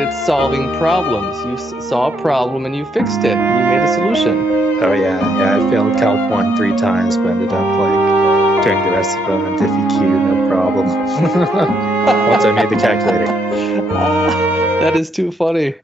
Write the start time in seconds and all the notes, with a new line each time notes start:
Already playing: D2 F4 G#4 B4 F5
0.38 D#2 D#4 G4 A#4 D#5
1.71 A#4
2.15 G4
2.60 G#4
3.00 G#2 F4
3.39 D#4
3.77 C5
4.13 D#4 C5 D#5
4.50 C5
4.84 C#4 G#4
5.20 G#2 C4 D#5
5.57 F4 C#5
5.94 C#5 F5
6.31 A#3 D#5 F5
6.70 C#5
7.10 A#4 C5
7.50 G2 G4 A#4
7.88 D#4
8.24 C#5
8.57 F4 D#5
8.93 C#5
9.26 D#4 A#4
9.59 G#2 C#4 G#4
9.95 D#4 C#5
10.30 C5
10.64 C4 G#4 D#5
11.00 C5
11.17 D#4
11.33 F4 G#4
11.51 G4
11.67 G#2 G#4 C#5
12.03 E4
12.39 G#4 C#5
12.73 G#2 F4 C5
13.12 D#4
13.51 D#4 G#4 C5
13.90 F#2 A#4 D#5
14.27 D#4 C#5
14.62 C5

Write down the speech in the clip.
It's solving problems. You s- saw a problem and you fixed it. You made a solution. oh, yeah. Yeah. I failed Calc 1 three times, but ended up like doing the rest of them in DiffyQ, no problem. Once I made the calculator. ah, that is too funny.